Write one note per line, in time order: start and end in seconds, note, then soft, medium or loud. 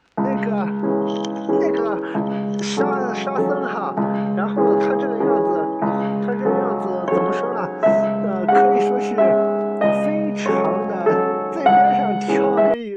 0.17 0.81 C#2 soft
0.83 1.44 E3 soft
0.83 1.44 C#4 soft
0.83 1.44 G#4 soft
1.48 2.09 E3 soft
1.48 2.09 C#4 soft
1.48 2.10 G#4 soft
2.14 2.75 C#2 soft
2.77 3.34 F#3 soft
2.77 3.34 C#4 soft
2.77 3.34 A4 soft
3.37 3.93 F#3 soft
3.37 3.93 C#4 soft
3.37 3.93 A4 soft
3.97 4.56 C#2 soft
4.57 5.15 E3 soft
4.57 5.16 C#4 soft
4.57 5.16 G#4 soft
5.20 5.78 E3 soft
5.20 5.78 C#4 soft
5.20 5.78 G#4 soft
5.82 6.42 C#2 soft
6.44 7.08 F#3 soft
6.44 7.08 C#4 soft
6.44 7.08 A4 soft
7.08 7.81 F#3 soft
7.08 7.81 C#4 soft
7.08 7.81 A4 soft
7.08 7.83 C#5 soft
7.83 8.50 C#2 soft
7.83 8.51 E5 medium
8.48 9.15 G#3 soft
8.48 9.15 C#4 soft
8.48 9.15 G#4 soft
8.48 9.18 F#5 medium
9.18 9.80 G#3 soft
9.18 9.80 C#4 soft
9.18 9.80 G#4 soft
9.18 9.83 E5 medium
9.81 10.45 C#2 soft
9.81 10.46 D#5 medium
10.46 11.05 F#3 soft
10.46 11.05 C#4 soft
10.46 11.05 A4 soft
10.46 11.08 C#5 medium
11.06 11.64 F#3 soft
11.06 11.64 C#4 soft
11.06 11.37 A4 medium
11.66 12.26 C#2 soft
11.66 12.58 F#5 medium
12.28 12.74 E3 soft
12.28 12.74 C#4 soft
12.28 12.74 G#4 soft
12.57 12.74 E5 medium